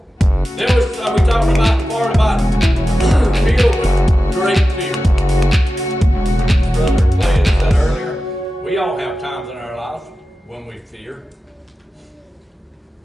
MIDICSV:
0, 0, Header, 1, 7, 480
1, 0, Start_track
1, 0, Key_signature, 3, "minor"
1, 0, Tempo, 483871
1, 207, Time_signature, 4, 2, 24, 8
1, 10597, End_track
2, 0, Start_track
2, 0, Title_t, "Ambient pad"
2, 0, Program_c, 0, 92
2, 207, Note_on_c, 0, 66, 79
2, 671, Note_on_c, 0, 73, 82
2, 682, Note_on_c, 0, 80, 82
2, 4781, Note_on_c, 0, 78, 85
2, 4932, Note_off_c, 0, 80, 0
2, 7635, Note_off_c, 0, 66, 0
2, 7647, Note_off_c, 0, 73, 0
2, 7647, Note_off_c, 0, 78, 0
2, 7647, Note_on_c, 0, 66, 80
2, 7727, Note_on_c, 0, 73, 80
2, 8040, Note_on_c, 0, 80, 82
2, 9527, Note_off_c, 0, 66, 0
2, 9527, Note_off_c, 0, 73, 0
2, 9767, Note_off_c, 0, 80, 0
2, 10597, End_track
3, 0, Start_track
3, 0, Title_t, "Soft synth lead"
3, 0, Program_c, 1, 80
3, 687, Note_on_c, 1, 71, 94
3, 827, Note_off_c, 1, 71, 0
3, 1060, Note_on_c, 1, 66, 85
3, 1128, Note_off_c, 1, 66, 0
3, 1167, Note_on_c, 1, 66, 77
3, 1252, Note_off_c, 1, 66, 0
3, 1407, Note_on_c, 1, 64, 95
3, 1887, Note_off_c, 1, 64, 0
3, 2607, Note_on_c, 1, 64, 89
3, 2692, Note_off_c, 1, 64, 0
3, 2741, Note_on_c, 1, 64, 75
3, 2809, Note_off_c, 1, 64, 0
3, 2982, Note_on_c, 1, 66, 90
3, 3049, Note_off_c, 1, 66, 0
3, 3088, Note_on_c, 1, 66, 76
3, 3173, Note_off_c, 1, 66, 0
3, 10597, End_track
4, 0, Start_track
4, 0, Title_t, "String section"
4, 0, Program_c, 2, 48
4, 206, Note_on_c, 2, 49, 77
4, 206, Note_on_c, 2, 57, 73
4, 206, Note_on_c, 2, 66, 89
4, 7607, Note_off_c, 2, 49, 0
4, 7607, Note_off_c, 2, 57, 0
4, 7607, Note_off_c, 2, 66, 0
4, 7647, Note_on_c, 2, 66, 85
4, 7648, Note_on_c, 2, 49, 73
4, 7648, Note_on_c, 2, 57, 71
4, 7870, Note_off_c, 2, 66, 0
4, 7871, Note_off_c, 2, 49, 0
4, 7871, Note_off_c, 2, 57, 0
4, 10597, End_track
5, 0, Start_track
5, 0, Title_t, "FM bass"
5, 0, Program_c, 3, 39
5, 207, Note_on_c, 3, 30, 97
5, 430, Note_off_c, 3, 30, 0
5, 1167, Note_on_c, 3, 30, 101
5, 1630, Note_off_c, 3, 30, 0
5, 3087, Note_on_c, 3, 30, 98
5, 3550, Note_off_c, 3, 30, 0
5, 3807, Note_on_c, 3, 30, 96
5, 4030, Note_off_c, 3, 30, 0
5, 4047, Note_on_c, 3, 30, 98
5, 4270, Note_off_c, 3, 30, 0
5, 5007, Note_on_c, 3, 30, 101
5, 5470, Note_off_c, 3, 30, 0
5, 7167, Note_on_c, 3, 30, 99
5, 7390, Note_off_c, 3, 30, 0
5, 7407, Note_on_c, 3, 30, 99
5, 7641, Note_off_c, 3, 30, 0
5, 7647, Note_on_c, 3, 30, 98
5, 7870, Note_off_c, 3, 30, 0
5, 10597, End_track
6, 0, Start_track
6, 0, Title_t, "Wobble bass"
6, 0, Program_c, 4, 39
6, 2127, Note_on_c, 4, 30, 97
6, 2239, Note_off_c, 4, 30, 0
6, 2260, Note_on_c, 4, 28, 94
6, 2590, Note_off_c, 4, 28, 0
6, 2607, Note_on_c, 4, 28, 98
6, 2959, Note_off_c, 4, 28, 0
6, 2980, Note_on_c, 4, 33, 98
6, 3070, Note_off_c, 4, 33, 0
6, 5967, Note_on_c, 4, 30, 97
6, 6079, Note_off_c, 4, 30, 0
6, 6100, Note_on_c, 4, 28, 98
6, 6430, Note_off_c, 4, 28, 0
6, 6447, Note_on_c, 4, 28, 102
6, 6799, Note_off_c, 4, 28, 0
6, 6820, Note_on_c, 4, 33, 103
6, 6910, Note_off_c, 4, 33, 0
6, 6927, Note_on_c, 4, 42, 98
6, 7150, Note_off_c, 4, 42, 0
6, 10597, End_track
7, 0, Start_track
7, 0, Title_t, "Drums"
7, 207, Note_on_c, 9, 36, 121
7, 207, Note_on_c, 9, 42, 82
7, 306, Note_off_c, 9, 36, 0
7, 306, Note_off_c, 9, 42, 0
7, 447, Note_on_c, 9, 46, 100
7, 546, Note_off_c, 9, 46, 0
7, 581, Note_on_c, 9, 42, 38
7, 680, Note_off_c, 9, 42, 0
7, 683, Note_on_c, 9, 39, 122
7, 687, Note_on_c, 9, 36, 119
7, 687, Note_on_c, 9, 42, 83
7, 782, Note_off_c, 9, 39, 0
7, 786, Note_off_c, 9, 36, 0
7, 787, Note_off_c, 9, 42, 0
7, 821, Note_on_c, 9, 42, 39
7, 920, Note_off_c, 9, 42, 0
7, 927, Note_on_c, 9, 46, 94
7, 1027, Note_off_c, 9, 46, 0
7, 1061, Note_on_c, 9, 26, 60
7, 1061, Note_on_c, 9, 42, 55
7, 1160, Note_off_c, 9, 26, 0
7, 1160, Note_off_c, 9, 42, 0
7, 1167, Note_on_c, 9, 36, 121
7, 1167, Note_on_c, 9, 42, 83
7, 1266, Note_off_c, 9, 36, 0
7, 1266, Note_off_c, 9, 42, 0
7, 1300, Note_on_c, 9, 26, 60
7, 1300, Note_on_c, 9, 42, 53
7, 1400, Note_off_c, 9, 26, 0
7, 1400, Note_off_c, 9, 42, 0
7, 1407, Note_on_c, 9, 46, 102
7, 1506, Note_off_c, 9, 46, 0
7, 1541, Note_on_c, 9, 26, 79
7, 1541, Note_on_c, 9, 42, 38
7, 1640, Note_off_c, 9, 26, 0
7, 1640, Note_off_c, 9, 42, 0
7, 1643, Note_on_c, 9, 39, 127
7, 1647, Note_on_c, 9, 36, 116
7, 1647, Note_on_c, 9, 42, 85
7, 1742, Note_off_c, 9, 39, 0
7, 1746, Note_off_c, 9, 36, 0
7, 1746, Note_off_c, 9, 42, 0
7, 1781, Note_on_c, 9, 42, 41
7, 1880, Note_off_c, 9, 42, 0
7, 1887, Note_on_c, 9, 46, 93
7, 1986, Note_off_c, 9, 46, 0
7, 2021, Note_on_c, 9, 42, 38
7, 2120, Note_off_c, 9, 42, 0
7, 2127, Note_on_c, 9, 36, 127
7, 2127, Note_on_c, 9, 42, 79
7, 2226, Note_off_c, 9, 36, 0
7, 2227, Note_off_c, 9, 42, 0
7, 2367, Note_on_c, 9, 46, 106
7, 2467, Note_off_c, 9, 46, 0
7, 2501, Note_on_c, 9, 42, 39
7, 2600, Note_off_c, 9, 42, 0
7, 2603, Note_on_c, 9, 39, 127
7, 2607, Note_on_c, 9, 36, 125
7, 2607, Note_on_c, 9, 42, 77
7, 2702, Note_off_c, 9, 39, 0
7, 2706, Note_off_c, 9, 36, 0
7, 2706, Note_off_c, 9, 42, 0
7, 2741, Note_on_c, 9, 42, 39
7, 2840, Note_off_c, 9, 42, 0
7, 2847, Note_on_c, 9, 46, 98
7, 2946, Note_off_c, 9, 46, 0
7, 2981, Note_on_c, 9, 26, 58
7, 2981, Note_on_c, 9, 42, 53
7, 3080, Note_off_c, 9, 26, 0
7, 3080, Note_off_c, 9, 42, 0
7, 3087, Note_on_c, 9, 36, 121
7, 3087, Note_on_c, 9, 42, 83
7, 3186, Note_off_c, 9, 36, 0
7, 3186, Note_off_c, 9, 42, 0
7, 3220, Note_on_c, 9, 42, 52
7, 3319, Note_off_c, 9, 42, 0
7, 3323, Note_on_c, 9, 39, 61
7, 3327, Note_on_c, 9, 46, 101
7, 3422, Note_off_c, 9, 39, 0
7, 3426, Note_off_c, 9, 46, 0
7, 3460, Note_on_c, 9, 36, 59
7, 3460, Note_on_c, 9, 42, 39
7, 3559, Note_off_c, 9, 36, 0
7, 3560, Note_off_c, 9, 42, 0
7, 3563, Note_on_c, 9, 39, 127
7, 3567, Note_on_c, 9, 36, 118
7, 3567, Note_on_c, 9, 42, 83
7, 3662, Note_off_c, 9, 39, 0
7, 3666, Note_off_c, 9, 36, 0
7, 3666, Note_off_c, 9, 42, 0
7, 3700, Note_on_c, 9, 26, 58
7, 3700, Note_on_c, 9, 42, 38
7, 3799, Note_off_c, 9, 26, 0
7, 3799, Note_off_c, 9, 42, 0
7, 3807, Note_on_c, 9, 46, 99
7, 3906, Note_off_c, 9, 46, 0
7, 3941, Note_on_c, 9, 42, 37
7, 4040, Note_off_c, 9, 42, 0
7, 4047, Note_on_c, 9, 36, 127
7, 4047, Note_on_c, 9, 42, 77
7, 4146, Note_off_c, 9, 36, 0
7, 4146, Note_off_c, 9, 42, 0
7, 4287, Note_on_c, 9, 46, 106
7, 4387, Note_off_c, 9, 46, 0
7, 4421, Note_on_c, 9, 42, 37
7, 4520, Note_off_c, 9, 42, 0
7, 4523, Note_on_c, 9, 39, 124
7, 4527, Note_on_c, 9, 36, 127
7, 4527, Note_on_c, 9, 42, 77
7, 4622, Note_off_c, 9, 39, 0
7, 4626, Note_off_c, 9, 36, 0
7, 4626, Note_off_c, 9, 42, 0
7, 4661, Note_on_c, 9, 42, 38
7, 4760, Note_off_c, 9, 42, 0
7, 4767, Note_on_c, 9, 46, 94
7, 4866, Note_off_c, 9, 46, 0
7, 4900, Note_on_c, 9, 26, 63
7, 4900, Note_on_c, 9, 42, 52
7, 5000, Note_off_c, 9, 26, 0
7, 5000, Note_off_c, 9, 42, 0
7, 5007, Note_on_c, 9, 36, 122
7, 5007, Note_on_c, 9, 42, 78
7, 5106, Note_off_c, 9, 36, 0
7, 5106, Note_off_c, 9, 42, 0
7, 5141, Note_on_c, 9, 26, 59
7, 5141, Note_on_c, 9, 42, 51
7, 5240, Note_off_c, 9, 26, 0
7, 5240, Note_off_c, 9, 42, 0
7, 5247, Note_on_c, 9, 46, 103
7, 5346, Note_off_c, 9, 46, 0
7, 5380, Note_on_c, 9, 26, 78
7, 5380, Note_on_c, 9, 42, 36
7, 5479, Note_off_c, 9, 26, 0
7, 5479, Note_off_c, 9, 42, 0
7, 5483, Note_on_c, 9, 39, 126
7, 5487, Note_on_c, 9, 36, 121
7, 5487, Note_on_c, 9, 42, 81
7, 5582, Note_off_c, 9, 39, 0
7, 5586, Note_off_c, 9, 36, 0
7, 5586, Note_off_c, 9, 42, 0
7, 5620, Note_on_c, 9, 42, 36
7, 5719, Note_off_c, 9, 42, 0
7, 5727, Note_on_c, 9, 46, 99
7, 5826, Note_off_c, 9, 46, 0
7, 5860, Note_on_c, 9, 42, 34
7, 5960, Note_off_c, 9, 42, 0
7, 5967, Note_on_c, 9, 36, 127
7, 5967, Note_on_c, 9, 42, 74
7, 6066, Note_off_c, 9, 36, 0
7, 6066, Note_off_c, 9, 42, 0
7, 6207, Note_on_c, 9, 46, 105
7, 6306, Note_off_c, 9, 46, 0
7, 6341, Note_on_c, 9, 42, 36
7, 6440, Note_off_c, 9, 42, 0
7, 6443, Note_on_c, 9, 39, 121
7, 6447, Note_on_c, 9, 36, 127
7, 6447, Note_on_c, 9, 42, 76
7, 6542, Note_off_c, 9, 39, 0
7, 6546, Note_off_c, 9, 36, 0
7, 6546, Note_off_c, 9, 42, 0
7, 6580, Note_on_c, 9, 42, 37
7, 6679, Note_off_c, 9, 42, 0
7, 6687, Note_on_c, 9, 46, 97
7, 6786, Note_off_c, 9, 46, 0
7, 6820, Note_on_c, 9, 26, 61
7, 6820, Note_on_c, 9, 42, 51
7, 6919, Note_off_c, 9, 26, 0
7, 6919, Note_off_c, 9, 42, 0
7, 6927, Note_on_c, 9, 36, 126
7, 6927, Note_on_c, 9, 42, 79
7, 7026, Note_off_c, 9, 36, 0
7, 7026, Note_off_c, 9, 42, 0
7, 7060, Note_on_c, 9, 42, 51
7, 7159, Note_off_c, 9, 42, 0
7, 7163, Note_on_c, 9, 39, 59
7, 7167, Note_on_c, 9, 46, 109
7, 7262, Note_off_c, 9, 39, 0
7, 7266, Note_off_c, 9, 46, 0
7, 7300, Note_on_c, 9, 36, 60
7, 7301, Note_on_c, 9, 42, 37
7, 7399, Note_off_c, 9, 36, 0
7, 7400, Note_off_c, 9, 42, 0
7, 7404, Note_on_c, 9, 39, 118
7, 7407, Note_on_c, 9, 36, 123
7, 7408, Note_on_c, 9, 42, 78
7, 7503, Note_off_c, 9, 39, 0
7, 7506, Note_off_c, 9, 36, 0
7, 7507, Note_off_c, 9, 42, 0
7, 7541, Note_on_c, 9, 26, 66
7, 7541, Note_on_c, 9, 42, 37
7, 7640, Note_off_c, 9, 26, 0
7, 7640, Note_off_c, 9, 42, 0
7, 7647, Note_on_c, 9, 36, 114
7, 7648, Note_on_c, 9, 49, 86
7, 7746, Note_off_c, 9, 36, 0
7, 7747, Note_off_c, 9, 49, 0
7, 10597, End_track
0, 0, End_of_file